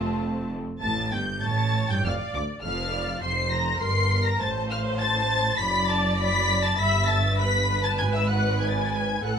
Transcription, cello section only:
0, 0, Header, 1, 2, 480
1, 0, Start_track
1, 0, Tempo, 616016
1, 641, Time_signature, 2, 2, 24, 8
1, 1593, Tempo, 595238
1, 6393, Tempo, 633580
1, 7444, End_track
2, 0, Start_track
2, 0, Title_t, "Cello section"
2, 0, Program_c, 0, 48
2, 0, Note_on_c, 0, 41, 68
2, 465, Note_off_c, 0, 41, 0
2, 636, Note_on_c, 0, 45, 83
2, 860, Note_off_c, 0, 45, 0
2, 877, Note_on_c, 0, 43, 78
2, 1116, Note_on_c, 0, 45, 83
2, 1118, Note_off_c, 0, 43, 0
2, 1473, Note_on_c, 0, 43, 76
2, 1474, Note_off_c, 0, 45, 0
2, 1589, Note_off_c, 0, 43, 0
2, 1592, Note_on_c, 0, 41, 74
2, 1656, Note_off_c, 0, 41, 0
2, 1831, Note_on_c, 0, 38, 70
2, 1896, Note_off_c, 0, 38, 0
2, 2070, Note_on_c, 0, 41, 84
2, 2535, Note_off_c, 0, 41, 0
2, 2544, Note_on_c, 0, 41, 70
2, 2993, Note_off_c, 0, 41, 0
2, 3027, Note_on_c, 0, 43, 69
2, 3506, Note_off_c, 0, 43, 0
2, 3506, Note_on_c, 0, 45, 71
2, 4440, Note_off_c, 0, 45, 0
2, 4458, Note_on_c, 0, 42, 84
2, 5401, Note_off_c, 0, 42, 0
2, 5419, Note_on_c, 0, 43, 80
2, 6372, Note_off_c, 0, 43, 0
2, 6390, Note_on_c, 0, 44, 82
2, 7348, Note_on_c, 0, 45, 57
2, 7349, Note_off_c, 0, 44, 0
2, 7444, Note_off_c, 0, 45, 0
2, 7444, End_track
0, 0, End_of_file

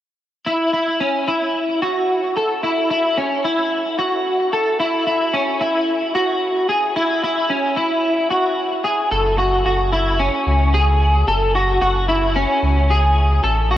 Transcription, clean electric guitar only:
0, 0, Header, 1, 2, 480
1, 0, Start_track
1, 0, Key_signature, 3, "minor"
1, 0, Tempo, 540541
1, 416, Time_signature, 4, 2, 24, 8
1, 12228, End_track
2, 0, Start_track
2, 0, Title_t, "Clean electric guitar"
2, 0, Program_c, 0, 27
2, 413, Note_on_c, 0, 64, 69
2, 641, Note_off_c, 0, 64, 0
2, 651, Note_on_c, 0, 64, 54
2, 892, Note_on_c, 0, 61, 64
2, 894, Note_off_c, 0, 64, 0
2, 1134, Note_on_c, 0, 64, 56
2, 1135, Note_off_c, 0, 61, 0
2, 1614, Note_off_c, 0, 64, 0
2, 1618, Note_on_c, 0, 66, 64
2, 2097, Note_off_c, 0, 66, 0
2, 2100, Note_on_c, 0, 69, 56
2, 2333, Note_off_c, 0, 69, 0
2, 2337, Note_on_c, 0, 64, 67
2, 2567, Note_off_c, 0, 64, 0
2, 2578, Note_on_c, 0, 64, 64
2, 2817, Note_off_c, 0, 64, 0
2, 2818, Note_on_c, 0, 61, 65
2, 3057, Note_off_c, 0, 61, 0
2, 3057, Note_on_c, 0, 64, 54
2, 3534, Note_off_c, 0, 64, 0
2, 3538, Note_on_c, 0, 66, 63
2, 4017, Note_off_c, 0, 66, 0
2, 4021, Note_on_c, 0, 69, 65
2, 4256, Note_off_c, 0, 69, 0
2, 4259, Note_on_c, 0, 64, 78
2, 4490, Note_off_c, 0, 64, 0
2, 4500, Note_on_c, 0, 64, 63
2, 4738, Note_on_c, 0, 61, 65
2, 4739, Note_off_c, 0, 64, 0
2, 4978, Note_off_c, 0, 61, 0
2, 4980, Note_on_c, 0, 64, 64
2, 5457, Note_off_c, 0, 64, 0
2, 5461, Note_on_c, 0, 66, 67
2, 5937, Note_off_c, 0, 66, 0
2, 5940, Note_on_c, 0, 68, 60
2, 6178, Note_off_c, 0, 68, 0
2, 6182, Note_on_c, 0, 64, 73
2, 6415, Note_off_c, 0, 64, 0
2, 6425, Note_on_c, 0, 64, 62
2, 6658, Note_on_c, 0, 61, 65
2, 6661, Note_off_c, 0, 64, 0
2, 6896, Note_on_c, 0, 64, 59
2, 6897, Note_off_c, 0, 61, 0
2, 7371, Note_off_c, 0, 64, 0
2, 7375, Note_on_c, 0, 66, 65
2, 7848, Note_off_c, 0, 66, 0
2, 7851, Note_on_c, 0, 68, 58
2, 8089, Note_off_c, 0, 68, 0
2, 8093, Note_on_c, 0, 69, 74
2, 8327, Note_off_c, 0, 69, 0
2, 8330, Note_on_c, 0, 66, 66
2, 8564, Note_off_c, 0, 66, 0
2, 8575, Note_on_c, 0, 66, 66
2, 8809, Note_off_c, 0, 66, 0
2, 8812, Note_on_c, 0, 64, 65
2, 9052, Note_on_c, 0, 61, 67
2, 9054, Note_off_c, 0, 64, 0
2, 9534, Note_off_c, 0, 61, 0
2, 9534, Note_on_c, 0, 68, 69
2, 10011, Note_off_c, 0, 68, 0
2, 10015, Note_on_c, 0, 69, 73
2, 10254, Note_off_c, 0, 69, 0
2, 10258, Note_on_c, 0, 66, 67
2, 10483, Note_off_c, 0, 66, 0
2, 10493, Note_on_c, 0, 66, 71
2, 10728, Note_off_c, 0, 66, 0
2, 10732, Note_on_c, 0, 64, 60
2, 10974, Note_off_c, 0, 64, 0
2, 10975, Note_on_c, 0, 61, 80
2, 11456, Note_off_c, 0, 61, 0
2, 11459, Note_on_c, 0, 68, 64
2, 11928, Note_off_c, 0, 68, 0
2, 11932, Note_on_c, 0, 69, 76
2, 12170, Note_off_c, 0, 69, 0
2, 12174, Note_on_c, 0, 66, 70
2, 12228, Note_off_c, 0, 66, 0
2, 12228, End_track
0, 0, End_of_file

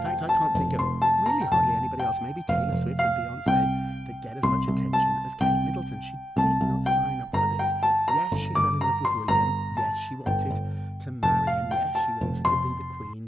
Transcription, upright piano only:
0, 0, Header, 1, 2, 480
1, 0, Start_track
1, 0, Key_signature, -1, "major"
1, 0, Tempo, 485830
1, 1508, Time_signature, 4, 2, 24, 8
1, 12977, End_track
2, 0, Start_track
2, 0, Title_t, "Upright piano"
2, 0, Program_c, 0, 0
2, 51, Note_on_c, 0, 79, 66
2, 284, Note_off_c, 0, 79, 0
2, 285, Note_on_c, 0, 81, 84
2, 778, Note_on_c, 0, 84, 74
2, 792, Note_off_c, 0, 81, 0
2, 1004, Note_on_c, 0, 81, 91
2, 1031, Note_off_c, 0, 84, 0
2, 1244, Note_on_c, 0, 82, 85
2, 1263, Note_off_c, 0, 81, 0
2, 1395, Note_on_c, 0, 79, 59
2, 1432, Note_off_c, 0, 82, 0
2, 1486, Note_off_c, 0, 79, 0
2, 1499, Note_on_c, 0, 81, 93
2, 1970, Note_on_c, 0, 79, 75
2, 1996, Note_off_c, 0, 81, 0
2, 2460, Note_on_c, 0, 77, 76
2, 2471, Note_off_c, 0, 79, 0
2, 2938, Note_off_c, 0, 77, 0
2, 2953, Note_on_c, 0, 77, 94
2, 3392, Note_off_c, 0, 77, 0
2, 3435, Note_on_c, 0, 79, 97
2, 4345, Note_off_c, 0, 79, 0
2, 4380, Note_on_c, 0, 84, 89
2, 4871, Note_off_c, 0, 84, 0
2, 4874, Note_on_c, 0, 81, 93
2, 5342, Note_on_c, 0, 79, 88
2, 5358, Note_off_c, 0, 81, 0
2, 6304, Note_on_c, 0, 81, 81
2, 6325, Note_off_c, 0, 79, 0
2, 6779, Note_on_c, 0, 79, 95
2, 6792, Note_off_c, 0, 81, 0
2, 7111, Note_off_c, 0, 79, 0
2, 7253, Note_on_c, 0, 82, 96
2, 7500, Note_off_c, 0, 82, 0
2, 7502, Note_on_c, 0, 79, 87
2, 7732, Note_on_c, 0, 81, 91
2, 7745, Note_off_c, 0, 79, 0
2, 7980, Note_off_c, 0, 81, 0
2, 7981, Note_on_c, 0, 82, 97
2, 8425, Note_off_c, 0, 82, 0
2, 8451, Note_on_c, 0, 86, 92
2, 8676, Note_off_c, 0, 86, 0
2, 8705, Note_on_c, 0, 82, 91
2, 8939, Note_on_c, 0, 84, 87
2, 8948, Note_off_c, 0, 82, 0
2, 9171, Note_on_c, 0, 82, 112
2, 9185, Note_off_c, 0, 84, 0
2, 9622, Note_off_c, 0, 82, 0
2, 9651, Note_on_c, 0, 81, 74
2, 10137, Note_on_c, 0, 79, 69
2, 10151, Note_off_c, 0, 81, 0
2, 10822, Note_off_c, 0, 79, 0
2, 11093, Note_on_c, 0, 81, 94
2, 11322, Note_off_c, 0, 81, 0
2, 11334, Note_on_c, 0, 77, 77
2, 11570, Note_on_c, 0, 79, 82
2, 11588, Note_off_c, 0, 77, 0
2, 11802, Note_off_c, 0, 79, 0
2, 11806, Note_on_c, 0, 81, 76
2, 12265, Note_off_c, 0, 81, 0
2, 12298, Note_on_c, 0, 84, 98
2, 12977, Note_off_c, 0, 84, 0
2, 12977, End_track
0, 0, End_of_file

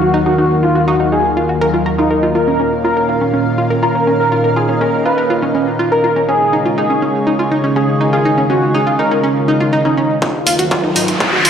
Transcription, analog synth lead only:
0, 0, Header, 1, 2, 480
1, 0, Start_track
1, 0, Key_signature, -6, "minor"
1, 0, Tempo, 491803
1, 375, Time_signature, 4, 2, 24, 8
1, 11218, End_track
2, 0, Start_track
2, 0, Title_t, "Analog synth lead"
2, 0, Program_c, 0, 81
2, 0, Note_on_c, 0, 66, 92
2, 177, Note_off_c, 0, 66, 0
2, 256, Note_on_c, 0, 66, 93
2, 537, Note_off_c, 0, 66, 0
2, 616, Note_on_c, 0, 65, 92
2, 803, Note_off_c, 0, 65, 0
2, 856, Note_on_c, 0, 66, 85
2, 1043, Note_off_c, 0, 66, 0
2, 1095, Note_on_c, 0, 68, 84
2, 1283, Note_off_c, 0, 68, 0
2, 1936, Note_on_c, 0, 63, 93
2, 2217, Note_off_c, 0, 63, 0
2, 2296, Note_on_c, 0, 70, 98
2, 2672, Note_off_c, 0, 70, 0
2, 2776, Note_on_c, 0, 70, 91
2, 3151, Note_off_c, 0, 70, 0
2, 3735, Note_on_c, 0, 70, 94
2, 4017, Note_off_c, 0, 70, 0
2, 4096, Note_on_c, 0, 70, 95
2, 4377, Note_off_c, 0, 70, 0
2, 4455, Note_on_c, 0, 68, 86
2, 4643, Note_off_c, 0, 68, 0
2, 4695, Note_on_c, 0, 70, 89
2, 4883, Note_off_c, 0, 70, 0
2, 4935, Note_on_c, 0, 71, 87
2, 5123, Note_off_c, 0, 71, 0
2, 5777, Note_on_c, 0, 70, 97
2, 6058, Note_off_c, 0, 70, 0
2, 6136, Note_on_c, 0, 68, 99
2, 6512, Note_off_c, 0, 68, 0
2, 6617, Note_on_c, 0, 68, 92
2, 6992, Note_off_c, 0, 68, 0
2, 7574, Note_on_c, 0, 68, 89
2, 7857, Note_off_c, 0, 68, 0
2, 7935, Note_on_c, 0, 68, 96
2, 8217, Note_off_c, 0, 68, 0
2, 8295, Note_on_c, 0, 66, 89
2, 8483, Note_off_c, 0, 66, 0
2, 8535, Note_on_c, 0, 68, 89
2, 8723, Note_off_c, 0, 68, 0
2, 8775, Note_on_c, 0, 70, 87
2, 8963, Note_off_c, 0, 70, 0
2, 9615, Note_on_c, 0, 63, 97
2, 9897, Note_off_c, 0, 63, 0
2, 9975, Note_on_c, 0, 65, 103
2, 10351, Note_off_c, 0, 65, 0
2, 10455, Note_on_c, 0, 65, 95
2, 10831, Note_off_c, 0, 65, 0
2, 11218, End_track
0, 0, End_of_file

